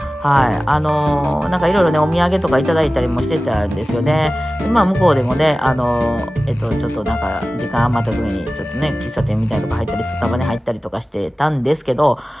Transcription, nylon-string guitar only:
0.36 0.61 D4 medium
0.36 0.61 F4 medium
0.36 0.61 A4 medium
1.06 1.31 D4 medium
1.06 1.31 F4 medium
1.06 1.32 A4 medium
1.77 2.02 C4 medium
1.77 2.02 E4 medium
1.77 2.02 G4 medium
2.48 2.72 C4 medium
2.48 2.73 E4 medium
2.48 2.73 G4 medium
3.18 3.43 C4 medium
3.18 3.43 E4 medium
3.18 3.43 G4 medium
3.89 4.13 C4 medium
3.89 4.14 E4 medium
3.89 4.14 A#4 medium
4.59 4.84 D4 medium
4.59 4.84 F4 medium
4.59 4.85 A4 medium
5.30 5.55 D4 medium
5.30 5.55 F4 medium
5.30 5.55 A4 medium
6.00 6.25 D4 medium
6.00 6.25 F4 medium
6.00 6.26 A4 medium
6.70 6.95 D4 medium
6.70 6.96 F4 medium
6.70 6.96 A4 loud
7.41 7.66 D4 medium
7.41 7.66 F4 medium
7.41 7.66 A4 medium
8.11 8.36 D4 medium
8.11 8.36 F4 medium
8.11 8.37 C5 medium
8.82 9.07 D4 medium
8.82 9.07 F4 medium
8.82 9.07 C5 medium
9.52 9.77 D4 medium
9.52 9.77 F4 medium
9.52 9.78 A4 loud
10.23 10.48 C4 medium
10.23 10.48 F4 medium
10.23 10.48 A4 medium

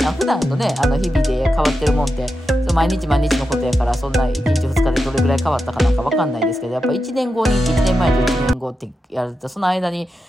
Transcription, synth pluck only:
0.00 0.19 E4 medium
0.00 0.19 E5 medium
0.21 0.80 B3 medium
0.21 0.79 B4 medium
0.83 1.13 B3 medium
0.83 1.13 B4 loud
1.15 1.44 D#4 medium
1.15 1.44 D#5 medium
1.45 1.85 E4 medium
1.45 1.84 E5 medium
1.86 2.45 B3 medium
1.86 2.45 B4 medium
2.49 2.79 C4 medium
2.49 2.79 C5 loud
2.80 3.09 D#4 medium
2.80 3.09 D#5 medium
3.11 3.50 E4 medium
3.11 3.50 E5 medium
3.52 4.11 B3 medium
3.52 4.10 B4 medium
4.14 4.45 B3 medium
4.14 4.44 B4 loud
4.46 4.75 D#4 medium
4.46 4.75 D#5 medium
4.76 5.16 E4 medium
4.76 5.15 E5 medium
5.17 5.76 B3 medium
5.17 5.76 B4 medium
5.79 6.10 B3 medium
5.79 6.09 B4 loud
6.11 6.40 D#4 medium
6.11 6.40 D#5 medium
6.42 6.81 E4 medium
6.42 6.81 E5 medium
6.83 7.42 B3 medium
6.83 7.42 B4 medium
7.45 7.75 B3 medium
7.45 7.75 B4 loud
7.77 8.06 D#4 medium
7.77 8.06 D#5 medium
8.07 8.47 E4 medium
8.07 8.46 E5 medium
8.48 8.53 B3 medium
8.48 8.53 B4 medium

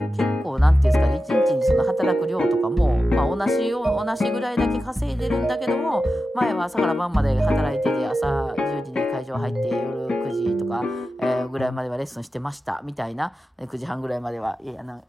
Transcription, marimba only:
0.00 0.17 A#4 medium
0.85 1.09 D#5 medium
1.09 1.33 C#5 medium
1.33 1.60 C5 medium
1.61 1.68 C5 medium
1.71 2.03 A#4 medium
2.04 2.38 A#4 medium
2.41 2.66 F4 medium
2.99 3.22 G#4 medium
3.23 3.49 G#4 medium
3.48 3.86 A#4 medium
3.85 4.73 D#5 medium
5.19 5.45 A#4 medium
5.43 5.69 D#5 medium
5.68 5.93 C#5 medium
5.92 6.05 C5 medium
6.04 6.56 A#4 medium
7.39 7.62 D#5 medium
7.72 8.08 C5 medium
8.10 8.26 A#4 medium
8.26 8.94 G#4 medium
9.36 9.56 G#4 medium
9.55 9.94 C5 medium
9.93 10.11 A#4 medium
10.10 10.30 G#4 medium
10.30 10.46 F4 medium
10.47 11.18 F4 soft

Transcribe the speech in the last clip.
結構、なんていうんですかね、一日にその働く量とかも、まあ、同じよう、同じぐらいだけ稼いでるんだけども、前は朝から晩まで働いてて、朝10時に会場入って、夜9時とか、えー、ぐらいまではレッスンしてました、みたいな、9時半ぐらいまでは、いや、